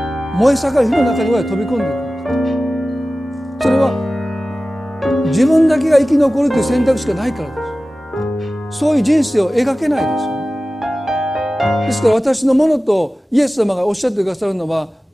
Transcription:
0.00 0.87 D#2 medium
0.00 0.90 C#4 soft
0.00 0.90 D#4 soft
0.00 0.92 G5 medium
0.92 2.25 F2 medium
0.92 2.25 C4 soft
0.92 2.25 G#4 soft
0.92 1.82 F5 medium
1.79 2.26 C#5 medium
2.25 3.61 F2 medium
2.25 3.61 A#3 soft
2.25 3.61 A#4 soft
2.25 3.63 D5 medium
3.61 5.01 G2 medium
3.61 5.01 A#3 soft
3.61 5.01 A#4 soft
3.61 5.03 D#5 medium
5.02 6.49 F2 medium
5.02 6.49 C#4 soft
5.02 6.49 G#4 soft
5.02 6.52 C#5 medium
6.50 8.12 D#2 soft
6.50 8.12 C#4 soft
6.50 8.12 D#4 soft
6.50 7.58 C5 medium
7.57 8.15 A#4 medium
8.13 11.57 G#2 soft
8.13 11.09 G#4 medium
9.97 11.57 C4 soft
9.97 11.57 D#4 soft
9.97 10.78 D#5 medium
9.97 10.82 G5 medium
10.82 11.08 F5 soft
10.82 11.09 G#5 medium
11.07 11.34 D#5 soft
11.07 11.35 G5 medium
11.35 11.59 C5 soft
11.35 11.60 D#5 medium
11.60 12.13 G#2 medium
11.60 12.13 C#5 medium
11.60 12.13 F5 medium

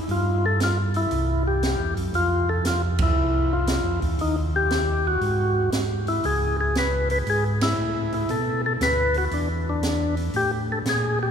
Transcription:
0.08 1.07 G2 medium
0.08 0.45 F4 medium
0.08 open hi-hat soft
0.46 0.60 A4 medium
0.60 0.78 F4 medium
0.60 snare medium
0.60 closed hi-hat soft
0.94 1.43 E4 medium
0.94 open hi-hat soft
1.11 1.76 C2 medium
1.11 open hi-hat soft
1.47 1.94 G4 medium
1.63 snare medium
1.63 closed hi-hat soft
1.80 1.96 E2 medium
1.95 2.12 F#2 medium
1.95 open hi-hat soft
2.13 3.12 F2 medium
2.13 2.50 F4 medium
2.13 open hi-hat soft
2.49 2.65 A4 medium
2.65 2.82 F4 medium
2.65 snare medium
2.65 closed hi-hat soft
2.98 3.54 E4 medium
2.98 kick medium
2.98 ride medium
3.16 3.81 C2 medium
3.53 4.00 F4 medium
3.67 snare medium
3.67 closed hi-hat soft
3.84 4.00 F2 medium
4.01 4.17 E2 medium
4.01 kick soft
4.01 open hi-hat soft
4.19 5.17 D#2 medium
4.19 4.36 D#4 medium
4.19 open hi-hat soft
4.56 5.07 G4 medium
4.70 snare medium
4.70 closed hi-hat soft
5.07 5.70 F#4 medium
5.21 5.69 G#2 medium
5.21 open hi-hat soft
5.72 6.21 G#2 medium
5.72 snare medium
5.72 closed hi-hat soft
6.07 6.25 E4 medium
6.07 open hi-hat soft
6.23 7.23 C#2 medium
6.23 6.57 G#4 medium
6.23 open hi-hat soft
6.61 6.77 G#4 medium
6.75 7.09 B4 medium
6.75 snare medium
6.75 closed hi-hat soft
7.10 7.18 B4 medium
7.10 open hi-hat soft
7.27 7.74 G#2 medium
7.27 7.44 G#4 medium
7.27 open hi-hat soft
7.61 8.13 E4 medium
7.61 snare medium
7.61 ride medium
7.78 8.26 A2 medium
8.12 8.31 E4 medium
8.12 open hi-hat soft
8.29 8.77 B2 medium
8.29 8.62 A4 medium
8.29 open hi-hat soft
8.66 8.73 A4 medium
8.81 9.28 D2 medium
8.81 9.17 B4 medium
8.81 snare medium
8.81 closed hi-hat soft
9.14 9.25 F#4 medium
9.14 open hi-hat soft
9.31 10.30 E2 medium
9.31 9.49 D4 medium
9.31 open hi-hat soft
9.69 10.15 D4 medium
9.83 snare medium
9.83 closed hi-hat soft
10.17 open hi-hat soft
10.33 10.82 A2 medium
10.33 10.51 G4 medium
10.33 open hi-hat soft
10.72 10.79 A4 medium
10.85 11.31 A#2 medium
10.85 11.19 G#4 medium
10.85 snare medium
10.85 closed hi-hat soft
11.23 11.30 G4 medium

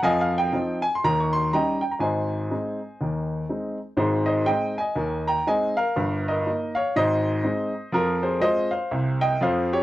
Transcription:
0.02 0.45 F2 medium
0.02 0.45 F3 medium
0.02 0.20 D#5 medium
0.02 0.20 F5 medium
0.02 0.20 G#5 medium
0.21 0.38 F5 medium
0.38 0.84 G5 medium
0.53 0.80 F3 soft
0.53 0.80 C4 soft
0.53 0.81 D#4 medium
0.82 0.93 G#5 medium
0.95 1.04 C6 medium
1.04 1.46 D#2 medium
1.04 1.46 D#3 medium
1.04 1.19 A#5 medium
1.20 1.34 C#6 medium
1.33 1.52 C6 medium
1.53 1.80 G3 soft
1.53 1.80 C#4 soft
1.53 1.81 D#4 soft
1.53 1.82 D#5 medium
1.53 1.80 G5 medium
1.53 1.83 A#5 medium
1.81 1.92 G5 medium
1.91 2.02 A#5 soft
1.99 2.42 G#1 medium
1.99 2.43 G#2 medium
1.99 3.76 C5 soft
1.99 3.76 D#5 soft
1.99 3.79 G#5 medium
2.51 2.78 G#3 soft
2.51 2.78 C4 soft
2.51 2.78 D#4 soft
3.01 3.43 D#2 soft
3.01 3.43 D#3 soft
3.49 3.77 G#3 soft
3.49 3.77 C4 soft
3.49 3.77 D#4 soft
3.97 4.40 G#1 medium
3.97 4.40 G#2 medium
3.97 4.27 G#4 medium
3.97 4.26 C5 medium
4.26 4.46 C5 medium
4.26 4.46 D#5 medium
4.46 4.73 G#3 soft
4.46 4.74 C4 soft
4.46 4.74 D#4 soft
4.46 4.76 D#5 medium
4.46 4.77 G5 medium
4.78 5.25 D#5 medium
4.78 5.27 G#5 medium
4.96 5.38 D#2 medium
4.96 5.39 D#3 medium
5.28 5.46 G5 medium
5.28 5.47 A#5 medium
5.47 5.74 G#3 soft
5.47 5.74 C4 soft
5.47 5.74 D#4 soft
5.47 5.75 D#5 medium
5.47 5.77 G#5 medium
5.77 6.23 A#4 medium
5.77 6.26 F5 medium
5.96 6.38 G1 medium
5.96 6.38 G2 medium
6.28 6.73 A#4 medium
6.28 6.76 D#5 medium
6.47 6.73 A#3 soft
6.47 6.73 D#4 soft
6.75 6.94 C#5 medium
6.75 6.94 F5 medium
6.96 7.37 G#1 medium
6.96 7.37 G#2 medium
6.96 7.90 C5 medium
6.96 7.94 D#5 medium
7.43 7.71 G#3 soft
7.43 7.71 C4 soft
7.43 7.71 D#4 soft
7.92 8.35 F2 medium
7.92 8.34 F3 medium
7.92 8.22 F4 medium
7.92 8.23 A#4 medium
8.23 8.41 G#4 soft
8.23 8.41 C5 medium
8.40 8.68 G#3 soft
8.40 8.68 C4 soft
8.40 8.68 F4 soft
8.40 8.70 C5 medium
8.40 8.72 D#5 medium
8.71 9.18 C5 medium
8.71 9.21 F5 medium
8.91 9.33 C2 medium
8.91 9.33 C3 medium
9.21 9.39 D#5 medium
9.21 9.41 G5 medium
9.41 9.80 F2 medium
9.41 9.80 F3 medium
9.41 9.70 C5 medium
9.41 9.71 F5 medium
9.73 9.83 G4 medium
9.73 9.83 C#5 medium

